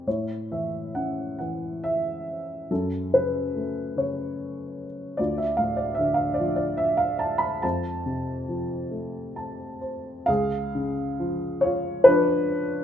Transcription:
0.07 2.67 A2 soft
0.07 1.36 E4 soft
0.07 0.53 C#5 soft
0.51 1.39 E3 soft
0.51 0.97 E5 soft
0.95 2.67 C#4 soft
0.95 1.36 F#5 soft
1.39 2.67 E3 soft
1.39 1.84 F#5 soft
1.84 2.73 E5 medium
2.70 5.15 F#2 soft
2.70 3.95 C#4 soft
2.70 3.11 A4 soft
3.13 3.95 C#3 soft
3.13 4.00 B4 medium
3.55 5.14 A3 soft
3.97 5.15 C#3 soft
3.97 4.85 C#5 medium
5.17 7.59 D2 soft
5.17 6.36 F4 soft
5.17 5.38 D5 medium
5.38 5.59 E5 medium
5.57 7.18 A2 soft
5.57 5.78 F5 medium
5.77 5.98 D5 medium
5.95 6.18 E5 medium
5.99 7.60 D3 soft
6.14 6.38 F5 medium
6.34 6.55 D5 medium
6.40 7.60 F3 soft
6.56 6.79 D5 medium
6.77 7.00 E5 medium
6.97 7.21 F5 medium
7.19 7.42 A5 medium
7.38 7.62 B5 medium
7.62 10.24 F2 soft
7.62 9.78 C5 soft
7.62 9.35 A5 medium
8.06 9.78 C3 soft
8.48 10.24 F3 soft
8.91 10.24 A3 soft
9.36 9.79 A5 soft
9.81 10.25 C5 soft
10.26 12.84 C#2 medium
10.26 11.59 G#4 medium
10.26 11.66 F5 medium
10.75 12.45 C#3 soft
11.19 12.04 F3 soft
11.61 12.04 F4 medium
11.61 12.06 C#5 medium
12.04 12.84 F3 soft
12.04 12.84 D4 medium
12.04 12.84 B4 medium

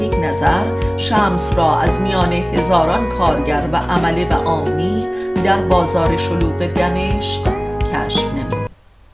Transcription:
0.00 0.43 F#1 medium
0.00 1.83 C#3 medium
0.00 0.46 A#3 medium
0.00 1.83 A#3 medium
0.00 0.46 C#4 medium
0.00 0.15 F#4 medium
0.00 0.47 F#4 medium
0.00 7.29 F#4 medium
0.00 0.47 A#4 medium
0.00 0.34 C#5 medium
0.12 1.18 A#4 medium
0.12 kick medium
0.12 closed hi-hat medium
0.32 closed hi-hat soft
0.46 1.13 F#1 loud
0.46 1.04 A#3 medium
0.46 1.04 C#4 medium
0.46 1.04 F#4 medium
0.46 1.04 A#4 medium
0.46 kick medium
0.46 closed hi-hat medium
0.81 kick medium
0.81 closed hi-hat medium
1.01 snare soft
1.01 closed hi-hat soft
1.16 1.49 C#2 medium
1.16 1.74 A#3 medium
1.16 1.74 C#4 medium
1.16 1.74 F#4 medium
1.16 1.83 G#4 medium
1.16 1.74 A#4 medium
1.16 snare medium
1.16 closed hi-hat medium
1.51 1.84 A#1 medium
1.51 kick medium
1.51 closed hi-hat medium
1.71 closed hi-hat soft
1.86 2.87 B1 medium
1.86 2.87 B2 medium
1.86 4.29 D#3 medium
1.86 2.43 B3 medium
1.86 4.29 B3 medium
1.86 2.44 D#4 medium
1.86 2.44 F#4 medium
1.86 2.53 G#4 loud
1.86 2.44 B4 medium
1.86 kick loud
1.86 closed hi-hat medium
2.06 closed hi-hat soft
2.21 kick medium
2.21 closed hi-hat medium
2.41 closed hi-hat soft
2.56 3.13 B3 medium
2.56 3.13 D#4 medium
2.56 3.14 F#4 medium
2.56 2.90 A#4 loud
2.56 3.14 D#5 medium
2.56 snare medium
2.56 closed hi-hat medium
2.91 3.57 B1 medium
2.91 3.59 B4 medium
2.91 closed hi-hat medium
3.10 closed hi-hat medium
3.26 3.83 B3 medium
3.26 3.84 D#4 medium
3.26 3.84 F#4 medium
3.26 3.84 G#4 medium
3.26 kick medium
3.26 closed hi-hat medium
3.45 closed hi-hat soft
3.61 4.27 B1 medium
3.61 closed hi-hat medium
3.81 snare soft
3.81 closed hi-hat soft
3.96 4.31 B3 medium
3.96 4.31 D#4 medium
3.96 4.31 F#4 medium
3.96 4.69 G#4 medium
3.96 4.32 G#4 medium
3.96 snare loud
3.96 closed hi-hat medium
4.31 4.97 F#1 medium
4.31 7.29 C#3 medium
4.31 5.17 A#3 medium
4.31 7.29 A#3 medium
4.31 5.17 C#4 medium
4.31 5.17 F#4 medium
4.31 5.18 A#4 medium
4.31 kick medium
4.31 closed hi-hat medium
4.51 closed hi-hat soft
4.66 5.74 F#4 medium
4.66 closed hi-hat medium
4.86 closed hi-hat soft
5.01 closed hi-hat medium
5.20 closed hi-hat soft
5.36 6.02 F#1 medium
5.36 5.93 A#3 medium
5.36 5.93 C#4 medium
5.36 5.94 F#4 medium
5.36 5.94 A#4 medium
5.36 snare medium
5.36 closed hi-hat medium
5.71 6.47 A#4 medium
5.71 kick medium
5.71 closed hi-hat medium
5.90 closed hi-hat soft
6.05 6.72 F#1 loud
6.05 6.63 A#3 medium
6.05 6.63 C#4 medium
6.05 6.63 F#4 medium
6.05 6.64 A#4 medium
6.05 kick medium
6.05 closed hi-hat medium
6.41 kick medium
6.41 closed hi-hat medium
6.47 6.77 G#4 medium
6.60 snare soft
6.60 closed hi-hat soft
6.75 7.08 C#2 medium
6.75 7.33 A#3 medium
6.75 7.33 C#4 medium
6.75 7.33 F#4 medium
6.75 7.46 G#4 medium
6.75 7.34 C#5 medium
6.75 snare loud
6.75 closed hi-hat medium
6.95 closed hi-hat soft
7.10 7.43 F#1 loud
7.10 kick medium
7.10 closed hi-hat medium
7.30 closed hi-hat soft
7.45 8.47 G#1 medium
7.45 8.47 G#2 medium
7.45 8.67 D#3 medium
7.45 8.03 G#3 medium
7.45 8.03 B3 medium
7.45 8.67 B3 medium
7.45 8.03 D#4 medium
7.45 8.67 G#4 medium
7.45 8.03 G#4 medium
7.45 8.17 G#4 medium
7.45 kick loud
7.45 closed hi-hat medium
7.81 kick medium
7.81 closed hi-hat medium
8.00 closed hi-hat soft
8.15 8.67 G#3 medium
8.15 8.67 B3 medium
8.15 8.67 D#4 medium
8.15 8.67 G#4 medium
8.15 8.27 A#4 medium
8.15 snare medium
8.15 closed hi-hat medium
8.35 closed hi-hat soft
8.50 8.67 G#1 medium
8.50 8.67 B4 medium
8.50 closed hi-hat medium

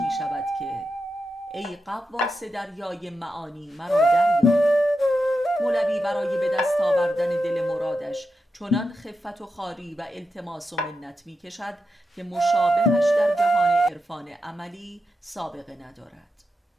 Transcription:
0.00 1.61 G5 medium
1.65 taiko rim soft
2.21 taiko rim medium
3.88 4.39 F5 medium
4.43 4.94 D5 medium
4.43 taiko high medium
4.99 5.47 C5 medium
5.45 5.58 F5 medium
5.57 6.02 D5 medium
6.02 6.13 D5 soft
6.11 6.67 C5 medium
6.58 taiko rim medium
6.65 6.97 D5 medium
6.97 7.15 C5 medium
7.16 8.17 C5 medium
8.71 taiko high medium
10.78 taiko rim soft
12.35 12.88 F5 medium
12.86 13.36 D5 loud
12.86 taiko high medium
13.37 13.88 F5 medium

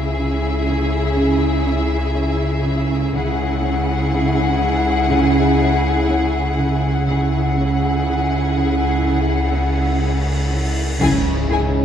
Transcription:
0.00 3.10 C#2 medium
0.00 3.10 C#2 soft
0.00 3.11 C#3 soft
0.00 3.10 E4 soft
0.00 3.11 G#4 soft
0.00 3.11 E5 soft
0.20 0.49 C#3 soft
0.70 0.99 C#3 soft
1.19 1.48 C#3 medium
1.68 1.97 C#4 soft
2.16 2.46 C#4 soft
2.66 2.95 C#3 soft
3.13 7.03 C#2 medium
3.13 7.04 C#2 medium
3.13 3.44 C#3 medium
3.13 7.04 C#3 medium
3.13 7.04 E4 medium
3.13 7.05 G#4 medium
3.13 7.04 F#5 medium
3.64 3.93 C#4 soft
4.13 4.43 C#3 soft
4.62 4.91 C#3 soft
5.11 5.41 C#3 medium
5.61 5.90 C#4 soft
6.09 6.39 C#4 soft
6.59 6.89 C#3 soft
7.07 10.77 C#2 soft
7.07 10.98 C#2 medium
7.07 10.77 C#3 soft
7.07 7.38 C#3 soft
7.07 10.77 E4 soft
7.07 10.78 G#4 soft
7.07 10.77 F#5 soft
7.07 cymbal swell soft
7.57 7.87 C#4 soft
8.06 8.36 C#3 soft
8.56 8.85 C#3 soft
9.04 9.34 C#3 soft
9.54 9.84 C#4 soft
10.02 10.32 C#4 soft
10.53 10.82 C#3 soft
11.00 11.85 C#2 medium
11.00 11.85 G#2 medium
11.00 11.85 C#3 medium
11.00 11.31 C#3 medium
11.00 11.85 G#3 medium
11.00 11.85 C#4 medium
11.00 11.85 E4 medium
11.00 11.10 E4 soft
11.00 11.09 G#4 soft
11.00 11.10 G#5 soft
11.00 impact medium
11.49 11.79 C#3 soft
11.49 11.57 E4 soft
11.49 11.58 G#4 soft
11.49 11.60 G#5 soft

